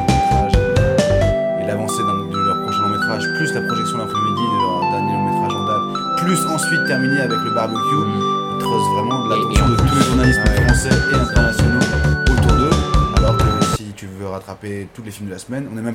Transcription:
Already playing: E3 G3 C4 G4
0.08 C2 G5, snare, closed hi-hat
0.31 C2, closed hi-hat
0.54 G1 D3 B3 G4 B4, kick, closed hi-hat
0.76 G1 C5, closed hi-hat, mid tom, cowbell
0.98 D5, snare, closed hi-hat
1.10 G1
1.21 G1 E5, closed hi-hat
1.44 E3 B3
1.89 D6
2.34 E3 G3 B3 G4 E6
2.68 E6
3.02 F#6
3.24 G6
3.70 E6
4.14 D3 G3 B3 F4 D6
4.37 C6
4.60 B5
4.82 A5
5.50 D6
5.95 E3 C4 G4 E6
6.29 E6
6.63 F#6
6.85 G6
7.30 E6
7.68 E6
7.75 D3 B3 D6
8.21 D6
8.66 B5
9.11 D6
9.56 C2 E3 C4 G4 E6, kick, closed hi-hat
9.67 mid tom
9.78 C2, closed hi-hat, mid tom
9.90 E6
10.01 snare, closed hi-hat
10.12 C2
10.23 C2 A6, closed hi-hat
10.46 kick, closed hi-hat
10.57 C2, mid tom
10.68 C2 G6, kick, closed hi-hat
10.91 C2 F#6, snare, closed hi-hat
11.14 C2 E6, closed hi-hat, cowbell
11.29 G6
11.36 D2 D3 F#3 A3 F#4 F#6, kick, closed hi-hat
11.59 D2, closed hi-hat, mid tom, cowbell
11.81 snare, closed hi-hat
11.93 D2
12.04 D2, closed hi-hat
12.26 kick, closed hi-hat
12.38 D2, mid tom
12.49 D2 E6, kick, closed hi-hat, cowbell
12.71 D2 D6, snare, closed hi-hat
12.94 D2, kick, closed hi-hat
13.17 C2 E3 G3 C4 G4 E6, kick, closed hi-hat
13.28 mid tom
13.39 C2, closed hi-hat, mid tom, cowbell
13.51 E6
13.62 snare, closed hi-hat
13.73 C2

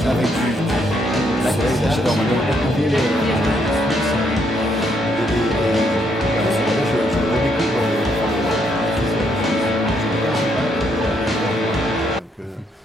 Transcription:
Already playing: A1
0.01 kick, crash
0.12 A1 A2 E3
0.23 muted picked electric bass stroke, muted overdriven electric guitar stroke, snare, crash
0.35 C2 C3 G3
0.45 muted picked electric bass stroke, muted overdriven electric guitar stroke, crash
0.55 A1 A2 E3
0.69 G1 G2 D3, kick, crash
0.79 G1 G2 D3
0.91 B1 B2 F#3 B3, crash
1.04 snare
1.14 snare, crash
1.37 crash
1.48 G1 G2 D3
1.59 G1 G2 D3, kick, crash
1.72 G1 G2 D3
1.83 G1 G2 D3, kick, crash
1.95 G1 G2 D3
2.05 G1 G2 D3, snare, crash
2.16 A1 A2 E3
2.27 B1 B2 F#3, crash
2.39 G1 G2 D3
2.51 D2 D3 A3, kick, crash
2.62 G1 G2 D3
2.73 G1 G2 D3, crash
2.88 snare
2.95 E3 B3 E4, snare, crash
2.99 E2
3.19 D2 D3 A3, crash
3.29 G1 G2 D3
3.42 D2 D3 A3, kick, crash
3.54 A1 A2 E3
3.65 C#2 C#3 G#3 C#4, kick, crash
3.89 D2 D3 A3 D4, snare, crash
4.12 A1 A2 E3, crash
4.23 D2 D3 A3
4.35 A1 A2 E3 A3 C#4 A4, kick, crash
4.56 C#2 A3 C#4 A4, crash
4.72 snare
4.79 A1 A2 E3 A3 C#4 A4, snare, crash
5.05 A1, crash
5.27 A2, kick, crash
5.50 G2 A3 C#4 A4, kick, crash
5.73 E2 E3 A3 C#4, snare, crash
5.77 A4
5.96 A1 A3 C#4 A4, crash
6.18 A1 A2 E3 A3 C#4, kick, crash
6.23 A4
6.41 A1 A3 C#4 A4, crash
6.55 snare
6.63 A2 E3 A3 C#4 A4
6.67 A1, snare, crash
6.89 E2, crash
7.13 E2, kick, crash
7.33 A3 C#4 A4, kick, crash
7.37 C#2
7.55 A1 E3 A3 C#4 A4
7.60 snare, crash
7.80 A2 A3 C#4 A4, crash
8.02 A1 A2 E3 A3 C#4 A4, kick, crash
8.24 C#2 A3 C#4 A4
8.29 crash
8.41 snare
8.46 A1 A2 E3 A3 C#4 A4
8.51 snare, crash
8.72 A1, crash
8.97 A2, kick, crash
9.16 G2 A3 C#4 A4, kick
9.21 crash
9.38 E2 E3 A3 C#4 A4
9.44 snare, crash
9.63 A1 A3 C#4 A4, crash
9.85 A1 A2 E3 A3 C#4 A4, kick, crash
10.10 A1 A3 C#4 A4, crash
10.30 A2 E3 A3 C#4 A4
10.35 A1, snare, crash
10.57 E2, crash
10.80 E2, kick, crash
11.01 C#2 A3 C#4 A4, kick, crash
11.26 A1 E3 A3 C#4 A4, snare, crash
11.47 A2 A3 C#4 A4, crash
11.71 A1 A2 E3 A3 C#4 A4, kick, crash
11.95 C#2 A3 C#4 A4, crash
12.10 snare

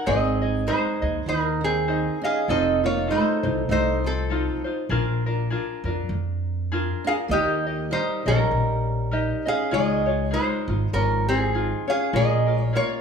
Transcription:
0.06 G#1 C4 D#4 G#4 C5 D#5
0.42 D#4 G#4 D#5
0.67 G#3 D#4 G#4 C5 D#5
1.02 D#2 D#4 G#4 D#5
1.26 D#2 D#3 D#4 A#4
1.61 D#3 G#4
1.65 C4
1.88 D#4 G#4 C5 D#5
2.21 C#4 G#4 D#5 F5
2.26 D#4
2.48 F1 C4 D#4 F4 A4 C5 D#5
2.83 A#3 D#4 F4 C#5
3.07 A3 D#4 F4 A4 C5
3.12 C5
3.43 C2 D#4 F4 C5
3.69 C2 A3 D#4 C5
4.04 F3 C4 A4
4.30 D#4 F4 A4 C5
4.64 D#4 F4 C5
4.89 A#1 D4 F4 G#4 A#4
5.26 D4 F4 A#4
5.50 D4 F4 G#4 A#4
5.84 F2 D4 F4 A#4
6.09 F2
6.72 D4 F4 G#4 A#4
7.04 D4 F4 G#4 A#4 F5
7.09 D4
7.28 D#2 A#3 A#4 D#5
7.33 D#4 G4 D#5
7.66 D#4 G4 D#5
7.91 G3 D#4 G4 A#4 C5 D#5
8.26 A#1 G3 C#4 D#4 G4 A#4 D#5
8.51 A#1
9.11 D#4 G4 A#4 D#5
9.46 C#4 D#4 G#4 D#5 F5
9.71 C#2 G#3 D#4 F4 G#4 C#5 D#5
10.06 D#4 F4 C#5
10.31 G#3 D#4 F4 G#4 C5
10.68 G#1 D#4 F4
10.93 G#1 F3 C#4 A#4
11.29 F3 C4 G#4
11.54 D#4 F4 G#4
11.87 C#4 D#4 F4 G#4 C#5 F5
12.13 A#1 A#3 C#4 F4 G#4 A#4 D#5
12.46 C#4 F4 A#4
12.56 G#3
12.63 C#5
12.73 A#3 C#4 F4 G#4 A#4 C#5

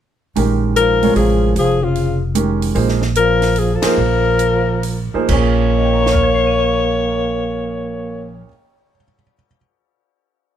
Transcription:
0.36 A#1 D#3 G#3 C#4 G4 A#4, open hi-hat
0.76 F3 A#4, closed hi-hat
1.03 C3 G#3 F4 A#4 C#5, open hi-hat
1.16 A1 F3 G#4, open hi-hat
1.56 F1 F3 G#4, open hi-hat
1.83 C#3 F4
1.96 open hi-hat
2.35 D#3 G#3 C#4 G4 A#4, closed hi-hat
2.62 open hi-hat
2.74 A#1 F3 A#3 D#4 G#4 C5, open hi-hat
2.88 snare
3.02 snare
3.15 F3 A#4, closed hi-hat
3.42 snare, open hi-hat
3.56 F3 G#4, open hi-hat
3.73 F3 A4
3.82 F3 A#3 D#4 G#4 C5, muted upright bass stroke, snare, ride
3.87 A#4
3.98 A#1
4.39 closed hi-hat
4.83 open hi-hat
5.14 F3 A#3 D#4 G#4 C5, muted upright bass stroke
5.29 A#1 A#2 A#3 C#4 G#4 C#5, kick, crash
5.33 C#5
5.78 D#5
5.85 G5
5.93 A#5
6.02 C#6, snare
6.12 F6, kick
6.23 G#6
6.34 C7
6.47 D#7

